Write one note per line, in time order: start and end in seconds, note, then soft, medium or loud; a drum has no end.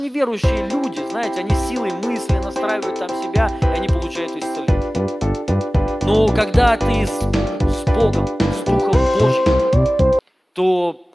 0.43 0.62 C4 loud
0.43 0.62 E4 medium
0.43 0.62 G4 medium
0.43 0.62 C5 loud
0.43 kick loud
0.43 closed hi-hat medium
0.57 closed hi-hat soft
0.70 0.88 C4 medium
0.70 0.88 E4 medium
0.70 0.88 G4 medium
0.70 0.88 C5 medium
0.70 closed hi-hat medium
0.84 closed hi-hat medium
0.96 1.15 C4 medium
0.96 1.15 E4 medium
0.96 1.15 G4 medium
0.96 1.15 C5 medium
0.96 closed hi-hat medium
1.10 closed hi-hat medium
1.23 1.41 C4 medium
1.23 1.41 E4 medium
1.23 1.41 G4 medium
1.23 1.41 C5 medium
1.23 closed hi-hat medium
1.36 closed hi-hat soft
1.50 1.68 C4 loud
1.50 1.68 E4 medium
1.50 1.68 G4 medium
1.50 1.68 C5 loud
1.50 kick medium
1.50 closed hi-hat medium
1.63 closed hi-hat soft
1.76 1.94 C4 medium
1.76 1.94 E4 medium
1.76 1.94 G4 medium
1.76 1.94 C5 medium
1.76 closed hi-hat medium
1.90 closed hi-hat soft
2.03 2.21 C4 medium
2.03 2.21 E4 medium
2.03 2.21 G4 medium
2.03 2.21 A4 medium
2.03 closed hi-hat medium
2.16 closed hi-hat soft
2.29 2.48 C4 medium
2.29 2.48 E4 medium
2.29 2.48 G4 medium
2.29 2.48 C5 medium
2.29 kick medium
2.29 closed hi-hat medium
2.43 closed hi-hat soft
2.56 2.74 C4 loud
2.56 2.74 E4 medium
2.56 2.74 G4 medium
2.56 2.74 C5 loud
2.56 closed hi-hat medium
2.69 closed hi-hat soft
2.82 3.01 C4 medium
2.82 3.01 E4 medium
2.82 3.01 G4 medium
2.82 3.01 A4 medium
2.82 closed hi-hat medium
2.96 closed hi-hat medium
3.09 3.27 C4 medium
3.09 3.27 E4 medium
3.09 3.27 G4 medium
3.09 3.27 C5 medium
3.09 closed hi-hat medium
3.22 closed hi-hat soft
3.36 3.54 C4 medium
3.36 3.54 E4 medium
3.36 3.54 G4 medium
3.36 3.54 C5 medium
3.36 kick medium
3.36 closed hi-hat medium
3.49 closed hi-hat soft
3.62 3.80 C4 loud
3.62 3.80 E4 medium
3.62 3.80 G4 medium
3.62 3.80 B4 loud
3.62 kick medium
3.62 closed hi-hat medium
3.75 closed hi-hat soft
3.89 4.07 C4 medium
3.89 4.07 E4 medium
3.89 4.07 G4 medium
3.89 4.07 C5 medium
3.89 kick medium
3.89 closed hi-hat medium
4.02 closed hi-hat soft
4.15 4.33 C4 medium
4.15 4.33 E4 medium
4.15 4.33 G4 medium
4.15 4.33 C5 medium
4.15 closed hi-hat medium
4.28 closed hi-hat soft
4.42 4.60 C4 medium
4.42 4.60 E4 medium
4.42 4.60 G4 medium
4.42 4.60 C5 medium
4.42 closed hi-hat medium
4.55 closed hi-hat medium
4.68 4.80 G1 loud
4.68 4.86 D4 loud
4.68 4.86 F4 medium
4.68 4.86 G4 medium
4.68 4.86 B4 loud
4.68 kick loud
4.68 closed hi-hat medium
4.82 closed hi-hat soft
4.95 5.06 G2 medium
4.95 5.13 D4 medium
4.95 5.13 F4 medium
4.95 5.13 G4 medium
4.95 5.13 B4 medium
4.95 closed hi-hat medium
5.08 closed hi-hat medium
5.21 5.33 G1 medium
5.21 5.40 D4 medium
5.21 5.40 F4 medium
5.21 5.40 G4 medium
5.21 5.40 A4 medium
5.21 closed hi-hat medium
5.35 closed hi-hat medium
5.48 5.59 G2 loud
5.48 5.66 D4 medium
5.48 5.66 F4 medium
5.48 5.66 G4 medium
5.48 5.66 B4 medium
5.48 closed hi-hat medium
5.61 closed hi-hat soft
5.74 5.86 G1 loud
5.74 5.93 D4 loud
5.74 5.93 F4 medium
5.74 5.93 G4 loud
5.74 5.93 B4 loud
5.74 kick medium
5.74 closed hi-hat medium
5.88 closed hi-hat soft
6.01 6.12 G1 loud
6.01 6.19 D4 medium
6.01 6.19 F4 medium
6.01 6.19 G4 medium
6.01 6.19 B4 medium
6.01 closed hi-hat medium
6.14 6.26 G1 medium
6.14 closed hi-hat soft
6.28 6.39 B1 medium
6.28 6.46 D4 medium
6.28 6.46 F4 medium
6.28 6.46 G4 medium
6.28 6.46 B4 medium
6.28 closed hi-hat medium
6.41 closed hi-hat soft
6.54 6.66 A1 loud
6.54 6.72 D4 medium
6.54 6.72 F4 medium
6.54 6.72 G4 medium
6.54 6.72 A4 medium
6.54 kick medium
6.54 closed hi-hat medium
6.67 closed hi-hat soft
6.81 6.92 G1 loud
6.81 6.99 D4 loud
6.81 6.99 F4 medium
6.81 6.99 G4 medium
6.81 6.99 B4 loud
6.81 closed hi-hat medium
6.94 7.05 G1 medium
6.94 closed hi-hat medium
7.07 7.25 D4 medium
7.07 7.25 F4 medium
7.07 7.25 G4 medium
7.07 7.25 B4 medium
7.07 closed hi-hat medium
7.21 7.32 G1 loud
7.21 closed hi-hat medium
7.34 7.45 G1 loud
7.34 7.52 D4 medium
7.34 7.52 F4 medium
7.34 7.52 G4 medium
7.34 7.52 D5 medium
7.34 snare loud
7.34 closed hi-hat medium
7.47 closed hi-hat soft
7.60 7.72 G1 loud
7.60 7.78 D4 medium
7.60 7.78 F4 medium
7.60 7.78 G4 medium
7.60 7.78 B4 medium
7.60 kick medium
7.60 closed hi-hat medium
7.73 closed hi-hat soft
7.87 8.05 D4 loud
7.87 8.05 F4 medium
7.87 8.05 G4 medium
7.87 8.05 B4 loud
7.87 kick medium
7.87 closed hi-hat medium
8.00 8.12 G1 medium
8.00 closed hi-hat soft
8.13 8.25 G1 medium
8.13 8.32 D4 medium
8.13 8.32 F4 medium
8.13 8.32 G4 medium
8.13 8.32 B4 medium
8.13 closed hi-hat medium
8.27 closed hi-hat medium
8.40 8.51 G1 loud
8.40 8.58 D4 medium
8.40 8.58 F4 medium
8.40 8.58 G4 medium
8.40 8.58 B4 medium
8.40 snare loud
8.40 closed hi-hat medium
8.53 closed hi-hat soft
8.66 8.78 B1 medium
8.66 8.85 D4 medium
8.66 8.85 F4 medium
8.66 8.85 G4 medium
8.66 8.95 G4 medium
8.66 8.85 B4 medium
8.66 closed hi-hat medium
8.80 closed hi-hat medium
8.93 9.04 C2 loud
8.93 9.11 C4 medium
8.93 9.11 E4 medium
8.93 9.11 G4 medium
8.93 9.11 C5 loud
8.93 9.19 C5 loud
8.93 kick loud
8.93 closed hi-hat medium
8.93 crash medium
9.06 closed hi-hat medium
9.20 9.31 C3 medium
9.20 9.38 C4 medium
9.20 9.38 E4 medium
9.20 9.38 G4 medium
9.20 9.74 C5 loud
9.20 9.38 C5 loud
9.20 closed hi-hat medium
9.33 closed hi-hat medium
9.46 9.58 C2 loud
9.46 9.64 C4 medium
9.46 9.64 E4 medium
9.46 9.64 G4 medium
9.46 9.64 C5 medium
9.46 snare loud
9.46 closed hi-hat medium
9.59 closed hi-hat medium
9.73 9.84 C3 medium
9.73 9.91 C4 medium
9.73 9.91 E4 medium
9.73 9.91 G4 medium
9.73 9.91 C5 medium
9.73 9.99 D5 loud
9.73 kick medium
9.73 closed hi-hat medium
9.86 closed hi-hat soft
9.99 10.11 C2 loud
9.99 10.17 C4 medium
9.99 10.17 E4 medium
9.99 10.17 G4 medium
9.99 10.17 C5 medium
9.99 10.19 C5 loud
9.99 kick medium
9.99 closed hi-hat medium
10.13 closed hi-hat soft